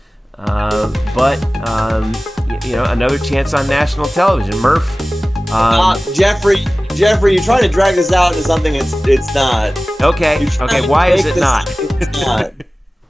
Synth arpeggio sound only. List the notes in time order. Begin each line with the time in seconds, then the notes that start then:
0.47 G#4
0.59 G#5
0.71 G#4
0.83 G#4
0.95 C5
1.07 G#5
1.19 G4
1.31 G#4
1.42 G#4
1.55 G#5
1.66 G#5
1.78 C5
1.90 C5
2.02 G4
2.14 G4
2.26 G#4
2.38 G#4
2.50 G#5
2.61 G#5
2.73 C5
2.85 C5
2.97 G4
3.09 C5
3.21 G#4
3.33 G#4
3.45 D#5
3.57 G#5
3.69 C5
3.80 D#5
3.93 G4
4.04 C5
4.16 G4
4.28 G#4
4.40 G#5
4.52 G#4
4.64 G#4
4.76 C#5
4.88 G#5
5.00 G4
5.12 G#4
5.23 G#4
5.35 G#5
5.47 G#5
5.59 C5
5.71 C#5
5.83 G4
5.95 G4
6.07 G#4
6.19 G#4
6.31 G#5
6.42 G#5
6.55 C5
6.66 C#5
6.78 G4
6.90 C5
7.02 G#4
7.14 G#4
7.26 D#5
7.38 G#5
7.50 G#3
7.62 G4
7.74 G#4
7.85 D#5
7.97 C5
8.09 G#4
8.21 G#5
8.33 G#4
8.45 G#4
8.57 C5
8.69 G#5
8.81 G4
8.93 G#4
9.04 G#4
9.17 G#5
9.28 G#5
9.40 C5
9.52 C5
9.64 G4
9.76 G4
9.88 G#4
10.00 G#4
10.12 G#5
10.23 G#5
10.36 C5
10.47 C5
10.59 G4
10.71 C5
10.83 G#4
10.95 G#4
11.07 D#5
11.19 G#5
11.31 C5
11.43 D#5
11.55 G4
11.66 C5
11.78 G4
11.90 G4
12.02 G5
12.14 G4
12.26 G4